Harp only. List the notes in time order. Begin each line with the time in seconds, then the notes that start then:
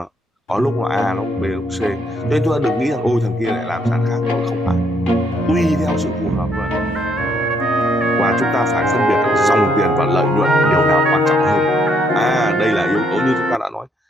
0.48 A#2 C#4 F4
0.53 A#4
2.06 A#2
2.11 D#4
2.15 F#4
2.20 A#4
3.69 A#2
3.74 C#4
3.79 F4
3.83 A#4
5.32 F2
5.36 C4
5.41 D#4
5.45 A4
7.18 A#2
7.39 C#4
7.60 A#4
7.81 F4
8.01 F3
8.22 C#4
8.43 A#4
8.63 F4
8.84 G#2
9.04 D#4
9.24 C5
9.44 G#4
9.64 C#3
9.84 F4
10.04 C#5
10.25 G#4
10.45 D#3
10.66 D#4
10.85 A#4
11.05 F#4
11.26 A#3
11.46 D#4
11.67 A#4
11.88 F#4
12.09 F3
12.31 F4
12.53 C#5
12.74 A#4
12.96 F3
13.17 F4
13.38 C5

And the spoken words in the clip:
có lúc là A nó lúc B lúc C. Cho nên chúng ta đừng nghĩ rằng ôi thằng kia lại làm sàn khác rồi. Không phải. Tùy theo sự phù hợp thôi ạ và chúng ta phải phân biệt được dòng tiền và lợi nhuận điều nào quan trọng hơn. À đây là yếu tố như chúng ta đã nói.